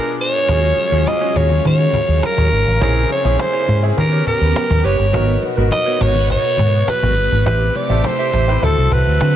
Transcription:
Already playing: string machine B2 G#3 D4, grand piano B3 D4 F4 G#4, alto saxophone A#4
0.21 alto saxophone C#5
0.48 fingered electric bass D#2, string machine C#3 F#3 G#3 F5, grand piano C#4 F4 F#4 G#4, clean electric guitar F#4 G#4 C#5, cajon bass, muted conga
0.63 muted clean electric guitar stroke
0.77 muted clean electric guitar stroke, cajon slap, muted conga
0.92 fingered electric bass D#2, grand piano C#4 F4 F#4 G#4, clean electric guitar F#4 G#4 C#5, cajon slap
1.06 alto saxophone D#5, cajon slap, high conga
1.20 grand piano C#4 F4 F#4 G#4, clean electric guitar F#4 G#4 C#5
1.35 fingered electric bass D#2, clean electric guitar F#4 G#4 C#5, alto saxophone C#5, cajon bass
1.50 muted clean electric guitar stroke, low conga
1.65 fingered electric bass D#3, alto saxophone C#5, muted clean electric guitar stroke, cajon bass, muted conga
1.80 muted clean electric guitar stroke
1.93 cajon bass, low conga
2.08 fingered electric bass D#2, muted clean electric guitar stroke, cajon slap
2.23 alto saxophone A#4, muted clean electric guitar stroke, cajon slap, high conga
2.37 fingered electric bass D#2, clean electric guitar F#4 G#4 C#5, cajon bass, high conga
2.52 fingered electric bass G#1, muted clean electric guitar stroke
2.66 fingered electric bass A1, muted clean electric guitar stroke
2.80 fingered electric bass A#1, string machine A#3 G#4, grand piano C4 C#4 E4 G#4, clean electric guitar E4 G#4 C#5, alto saxophone A#4, cajon bass, muted conga
2.95 muted clean electric guitar stroke
3.10 alto saxophone C#5, muted clean electric guitar stroke, cajon slap, muted conga
3.24 fingered electric bass A#1, grand piano C4 C#4 E4 G#4, clean electric guitar E4 G#4 C#5, cajon slap
3.39 alto saxophone C5, muted clean electric guitar stroke, cajon slap, high conga
3.53 clean electric guitar E4 G#4 C#5
3.68 fingered electric bass G#2, clean electric guitar E4 G#4 C#5, cajon bass
3.82 grand piano C4 C#4 E4 G#4, muted clean electric guitar stroke
3.96 fingered electric bass D#3, string machine B3 G4, grand piano B3 C#4 G4 A#4, alto saxophone A#4, muted clean electric guitar stroke, cajon bass, muted conga, low conga
4.12 clean electric guitar G4 B4 C#5
4.27 alto saxophone A#4, muted clean electric guitar stroke, cajon bass
4.41 fingered electric bass D#2, muted clean electric guitar stroke
4.55 muted clean electric guitar stroke, cajon slap, high conga
4.70 fingered electric bass D#2, cajon bass, high conga
4.84 fingered electric bass F#1, clean electric guitar G4 B4 C#5, alto saxophone C#5
4.99 fingered electric bass G1, muted clean electric guitar stroke
5.13 fingered electric bass G#1, string machine B2 B3 F#4, clean electric guitar B3 F#4 A#4, grand piano B3 D#4 F#4 A#4, cajon bass, muted conga
5.28 muted clean electric guitar stroke
5.42 muted clean electric guitar stroke, cajon slap, muted conga
5.56 fingered electric bass G#1, grand piano B3 D#4 F#4 A#4, clean electric guitar B3 F#4 A#4, cajon slap
5.71 alto saxophone D#5, cajon slap, high conga
5.85 grand piano B3 D#4 F#4 C#5, clean electric guitar B3 F#4 A#4
6.00 fingered electric bass G#1, clean electric guitar B3 F#4 A#4, alto saxophone C#5, cajon bass
6.15 muted clean electric guitar stroke, low conga
6.30 alto saxophone C#5, muted clean electric guitar stroke, cajon bass
6.44 muted clean electric guitar stroke
6.57 fingered electric bass G#2, cajon bass, low conga
6.73 muted clean electric guitar stroke, cajon slap
6.88 alto saxophone B4, muted clean electric guitar stroke, cajon slap, high conga
7.02 fingered electric bass G#1, clean electric guitar B3 F#4 A#4, cajon bass, high conga
7.17 fingered electric bass G1, muted clean electric guitar stroke, cajon slap
7.32 fingered electric bass G#1, muted clean electric guitar stroke
7.46 fingered electric bass A1, string machine C3 A3 G4, grand piano C4 E4 G4 B4, clean electric guitar G4 C5 E5, alto saxophone B4, cajon bass, muted conga
7.61 muted clean electric guitar stroke
7.75 alto saxophone D5, muted clean electric guitar stroke, cajon slap, muted conga
7.89 fingered electric bass A1, grand piano C4 E4 G4 A4, clean electric guitar G4 C5 E5, cajon slap
8.04 alto saxophone C5, muted clean electric guitar stroke, cajon slap, high conga
8.19 clean electric guitar G4 C5 E5
8.33 fingered electric bass A1, clean electric guitar G4 C5 E5, cajon bass
8.48 grand piano C4 E4 G4 B4, muted clean electric guitar stroke
8.62 fingered electric bass D2, string machine E3 C4 F#4, grand piano C4 E4 F#4 A4, alto saxophone A4, muted clean electric guitar stroke, cajon bass, muted conga, low conga
8.77 fingered electric bass C2, muted clean electric guitar stroke
8.92 fingered electric bass C2, alto saxophone B4, cajon bass
9.06 fingered electric bass D2, muted clean electric guitar stroke
9.21 fingered electric bass D3, cajon slap, high conga

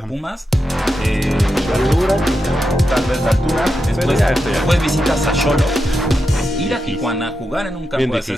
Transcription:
0.53 wobble bass F1, ambient pad F4 C5 G5, kick, closed hi-hat
0.70 closed hi-hat, cabasa
0.79 closed hi-hat, cabasa
0.87 snare, closed hi-hat
1.05 kick, closed hi-hat, cabasa
1.14 cabasa
1.22 closed hi-hat
1.31 closed hi-hat
1.39 wobble bass G1, kick, snare, closed hi-hat, open hi-hat, cabasa
1.49 closed hi-hat
1.57 snare, closed hi-hat
1.67 snare
1.74 cross-stick, closed hi-hat, open hi-hat, cabasa
1.83 snare, cabasa
1.92 wobble bass G#1, kick, closed hi-hat
2.01 closed hi-hat
2.10 closed hi-hat, cabasa
2.18 closed hi-hat, cabasa
2.27 snare, closed hi-hat
2.36 snare
2.44 wobble bass F1, cross-stick, snare, closed hi-hat, cabasa
2.53 cabasa
2.62 closed hi-hat
2.70 closed hi-hat
2.79 kick, closed hi-hat, cabasa
2.88 snare, closed hi-hat
2.96 wobble bass F1, snare, closed hi-hat
3.06 kick, snare
3.14 closed hi-hat, open hi-hat, cabasa
3.23 cabasa
3.32 wobble bass D#1, ambient pad D#4 A#4 F5, kick, closed hi-hat
3.49 closed hi-hat, cabasa
3.58 closed hi-hat, cabasa
3.66 snare, closed hi-hat
3.83 kick, closed hi-hat, cabasa
3.93 cabasa
4.01 closed hi-hat
4.10 closed hi-hat
4.18 wobble bass F1, kick, closed hi-hat, cabasa
4.28 closed hi-hat
4.36 snare, closed hi-hat, open hi-hat
4.54 cross-stick, snare, closed hi-hat, open hi-hat, cabasa
4.62 snare, cabasa
4.71 wobble bass G1, kick, closed hi-hat
4.80 closed hi-hat
4.89 closed hi-hat, cabasa
4.97 closed hi-hat, cabasa
5.06 snare, closed hi-hat
5.15 snare
5.23 wobble bass F1, cross-stick, snare, closed hi-hat, cabasa
5.32 cabasa
5.41 closed hi-hat
5.50 closed hi-hat
5.58 kick, snare, closed hi-hat, cabasa
5.67 snare, closed hi-hat
5.71 snare, closed hi-hat
5.76 snare, closed hi-hat
5.84 kick, snare, closed hi-hat
5.89 snare, closed hi-hat
5.93 wobble bass D#1, closed hi-hat, open hi-hat, cabasa
6.02 cabasa
6.11 wobble bass F1, kick, snare
6.28 wobble bass F1, kick, crash

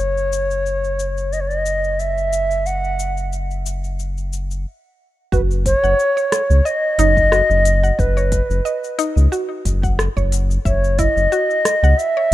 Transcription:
Already playing: ney C#5
0.00 analog synth bass F#1
0.17 cabasa
0.33 cabasa
0.51 cabasa
0.66 cabasa
0.84 cabasa
1.00 cabasa
1.18 cabasa
1.33 ney D#5, cabasa
1.40 ney C#5
1.48 ney D#5, cabasa
1.66 cabasa
1.84 cabasa
2.00 ney E5, cabasa
2.18 cabasa
2.33 cabasa
2.51 cabasa
2.66 ney F#5, cabasa
2.84 cabasa
2.99 cabasa
3.17 cabasa
3.33 cabasa
3.51 cabasa
3.66 cabasa
3.84 cabasa
3.99 cabasa
4.18 cabasa
4.33 cabasa
4.51 cabasa
5.32 analog synth bass F#1, synth pluck F#4, ney B4, kick, cabasa
5.51 cabasa
5.66 ney C#5, kick, closed hi-hat, cabasa
5.83 analog synth bass F#1, synth pluck F#5, cabasa
5.99 cabasa
6.17 synth pluck C#5, cabasa
6.32 cross-stick, closed hi-hat, cabasa
6.50 analog synth bass C#2, cabasa
6.65 synth pluck D#5, ney D#5, cabasa
6.98 analog synth bass F#1, synth pluck D#4, closed hi-hat, cabasa
7.17 kick, cabasa
7.32 synth pluck F#4, cross-stick, cabasa
7.50 analog synth bass F#1, cabasa
7.65 closed hi-hat, cabasa
7.83 synth pluck F#5, cabasa
7.99 analog synth bass F#1, ney B4, kick, cabasa
8.17 synth pluck C#5, cabasa
8.32 kick, closed hi-hat, cabasa
8.50 analog synth bass F#1, cabasa
8.65 synth pluck D#5, cabasa
8.84 cabasa
8.99 synth pluck D#4, closed hi-hat, cabasa
9.16 analog synth bass C#2, cabasa
9.32 synth pluck F#4, cabasa
9.65 analog synth bass F#1, kick, closed hi-hat, cabasa
9.83 synth pluck F#5, kick, cabasa
9.99 cross-stick, cabasa
10.17 analog synth bass F#1, synth pluck C#5, kick, cabasa
10.32 closed hi-hat, cabasa
10.51 cabasa
10.65 analog synth bass F#1, ney C#5, synth pluck E5, kick, cabasa
10.84 cabasa
10.99 synth pluck E4, ney D#5, kick, closed hi-hat, cabasa
11.16 analog synth bass F#1, cabasa
11.32 synth pluck F#4, cabasa
11.51 cabasa
11.65 cross-stick, closed hi-hat, cabasa
11.83 analog synth bass C#2, synth pluck F#5, cabasa
11.98 ney E5, cabasa
12.17 synth pluck C#5

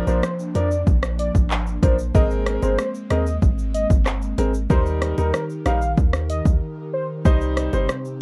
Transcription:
Already playing: analog synth pad F3 A#3 D4, downlifter
0.07 808-style bass A#1, grand piano F3 D4 A#4, soft synth lead C5, high bongo, shaker
0.23 cross-stick, high bongo, shaker
0.39 shaker
0.55 808-style bass F2, grand piano F3 D4 A#4, soft synth lead D5, closed hi-hat, low bongo, shaker
0.71 shaker
0.87 808-style bass A#1, kick, shaker
1.03 cross-stick, shaker
1.19 soft synth lead D5, closed hi-hat, shaker
1.35 808-style bass G#1, kick, shaker
1.51 clap, shaker
1.67 shaker
1.83 808-style bass A#1, grand piano F3 D4 A#4, soft synth lead C5, kick, closed hi-hat, high bongo, low bongo, shaker
1.99 shaker
2.15 808-style bass G#1, grand piano G#3 C4 A#4, analog synth pad G#3 C4, soft synth lead D#5, kick, shaker
2.31 shaker
2.46 cross-stick, closed hi-hat, shaker
2.62 808-style bass G1, grand piano G#3 C4 A#4, soft synth lead C5, high bongo, shaker
2.79 cross-stick, high bongo, shaker
2.95 shaker
3.10 808-style bass D#2, grand piano G#3 C4 A#4, soft synth lead D#5, cross-stick, closed hi-hat, low bongo, shaker
3.26 shaker
3.42 808-style bass G#1, kick, shaker
3.59 shaker
3.74 soft synth lead D#5, closed hi-hat, shaker
3.90 808-style bass G1, kick, shaker
4.06 cross-stick, clap, shaker
4.22 shaker
4.38 808-style bass G#1, grand piano G#3 C4 A#4, closed hi-hat, high bongo, low bongo, shaker
4.54 shaker
4.70 808-style bass D#2, analog synth pad D#3 D#4 G4 A#4, grand piano G3 D#4 A#4, soft synth lead C5, kick, shaker
4.86 shaker
5.02 cross-stick, closed hi-hat, shaker
5.18 808-style bass D#2, grand piano G3 D#4 A#4, soft synth lead A#4, high bongo, shaker
5.34 cross-stick, high bongo, shaker
5.50 shaker
5.66 808-style bass A#1, grand piano G3 D#4 A#4, soft synth lead F5, cross-stick, closed hi-hat, low bongo, shaker
5.82 shaker
5.97 808-style bass D#2, kick, shaker
6.13 cross-stick, shaker
6.30 soft synth lead D#5, closed hi-hat, shaker
6.45 808-style bass D2, kick, shaker
6.93 soft synth lead C5
7.25 808-style bass C2, analog synth pad C3 C4 G4, grand piano G3 D#4 C5, soft synth lead D#5, kick, shaker
7.41 shaker
7.57 cross-stick, closed hi-hat, shaker
7.73 808-style bass G1, grand piano G3 D#4 C5, soft synth lead C5, high bongo, shaker
7.89 cross-stick, high bongo, shaker
8.05 shaker

